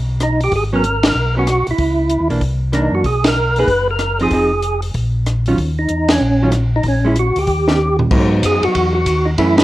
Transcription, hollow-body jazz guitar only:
0.73 F#3 B3 C#4
1.36 F#3 B3 C#4
2.30 E3 A#3 D4
2.72 E3 A#3 D4
3.58 A#3 D#4 G#4
4.21 F3 C4 D#4 G#4
4.32 F3 C4 D#4 G#4
5.48 D#3 F#3 C#4 F4
6.42 D#3 F#3 C#4 F4
7.05 G#3 C#4 E4
7.67 D#3 B3 C#4 G4
8.12 F#3 B3 D#4
9.38 E3 A3 C#4

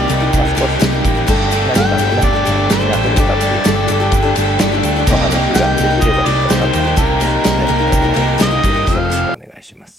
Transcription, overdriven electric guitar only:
Already playing: C3 D#3 G3
0.09 G3 D#4 G4
0.56 G3 D#4 G4
0.79 D#3 G3 D#4 G4
1.03 G3 D#4 G4
1.26 G3 A3 D4 G4
1.50 G3 A3 D4 G4
1.98 A3 D4 G4
2.44 A3 D4 G4
2.67 G3 A3 D4 G4
2.92 A3 D4 G4
3.15 G3 A3 D4 G4
3.39 G3 A3 D4 G4
3.86 A3 D4 G4
4.35 A3 D4 G4
4.58 G3 A3 D4 G4
4.83 A3 D4 G4
5.06 C3 D#3 G3 D#4 G4
5.30 C3 D#3 G3 D#4 G4
5.77 G3 D#4 G4
6.26 G3 D#4 G4
6.49 D#3 G3 D#4 G4
6.72 G3 D#4 G4
6.96 C3 D#3 G3 D#4 G4
7.20 C3 D#3 G3 D#4 G4
7.68 G3 D#4 G4
8.14 G3 D#4 G4
8.38 D#3 G3 D#4 G4
8.62 G3 D#4 G4
8.87 F2
9.10 C3

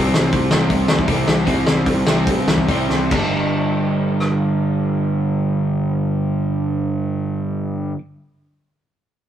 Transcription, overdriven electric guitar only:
Already playing: C3 G3 C4
0.51 C3 G3 C4
1.07 C3 G3 C4
1.45 C3 G3 C4
2.06 C3 G3 C4
2.68 C3 G3 C4
3.10 G2 D3
3.14 G3

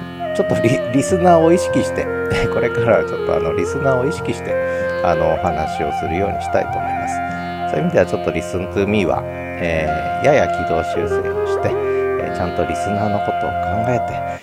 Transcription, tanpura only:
Already playing: F2 C3 F3
0.47 F3
1.08 F2
1.70 C3
2.32 F3
2.95 F3
3.54 F2
4.17 C3
4.80 F3
5.42 F3
6.05 F2
6.68 C3
7.28 F3
7.91 F3
8.53 F2
9.15 C3
9.77 F3
10.39 F3
11.01 F2
11.63 C3
12.24 F3
12.85 F3
13.48 F2
14.08 C3

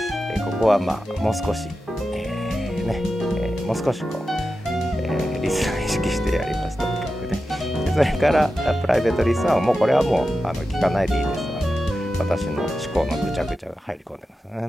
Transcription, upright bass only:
0.09 A#2
0.36 G#2
0.63 G2
0.89 G#2
1.16 F2
1.43 D#2
1.71 C#2
1.97 C2
2.24 A#1
2.50 G1
2.77 F1
3.04 G#1
3.31 A#1
3.58 C2
4.38 G#2
4.65 F2
4.92 D#2
5.19 C#2
5.46 B1
5.73 G#1
5.99 A#1
6.26 B1
6.42 muted upright bass stroke
6.53 G#1
6.79 A#1
7.05 B1
7.32 C#2
7.59 D#2
7.86 F2
8.12 F#2
8.22 D#2
8.30 B1
8.39 G#2
8.56 muted upright bass stroke
8.67 F2
8.94 D#2
9.20 F2
9.47 D#2
9.63 muted upright bass stroke
9.74 C#2
10.01 B1
10.27 A#1
10.54 G#1
10.81 A#1
11.08 B1
11.35 C#2
11.61 D#2
11.87 G2
12.14 F2
12.41 D#2
12.68 C#2
12.84 muted upright bass stroke
12.95 C2
13.22 A#1
13.48 A1

